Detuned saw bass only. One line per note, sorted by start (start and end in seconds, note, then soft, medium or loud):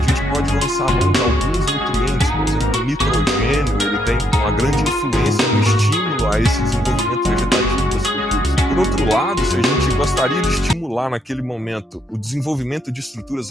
0.21 0.31 F#1 medium
0.35 0.44 F#1 medium
0.48 0.58 F#1 medium
0.88 0.98 F#1 medium
1.01 1.11 F#2 medium
1.28 1.37 C#2 medium
1.41 1.51 F#1 medium
1.54 1.64 F#1 medium
1.94 2.04 F#1 medium
2.07 2.17 F#1 medium
2.34 2.44 G#1 medium
2.47 2.57 G#1 medium
2.60 2.70 G#1 medium
3.00 3.10 G#1 medium
3.14 3.23 G#1 medium
3.40 3.50 G#1 medium
3.54 3.63 G#1 medium
3.67 3.76 G#1 medium
4.07 4.16 G#1 medium
4.20 4.29 F#1 medium
4.46 4.56 G#1 medium
4.60 4.69 G#1 medium
4.73 4.83 G#1 medium
5.13 5.22 G#1 loud
5.26 5.36 G#2 medium
5.53 5.62 G#2 medium
5.66 5.76 G#2 medium
5.79 5.89 G#2 medium
6.19 6.29 G#1 medium
6.32 6.42 G#1 medium
6.59 6.68 F#1 medium
6.72 6.82 F#1 medium
6.85 6.95 F#1 medium
7.25 7.35 F#1 loud
7.38 7.48 F#1 medium
7.65 7.75 F#1 medium
7.78 7.88 F#1 medium
7.91 8.01 F#1 medium
8.31 8.41 F#1 medium
8.45 8.54 C#2 medium
8.71 8.81 F#1 medium
8.84 8.94 F#1 medium
8.98 9.07 F#1 medium
9.38 9.47 F#1 medium
9.51 9.60 F#2 medium
9.77 9.87 C#2 medium
9.91 10.00 F#1 loud
10.04 10.14 F#1 medium
10.44 10.53 F#1 medium
10.57 10.67 F#1 medium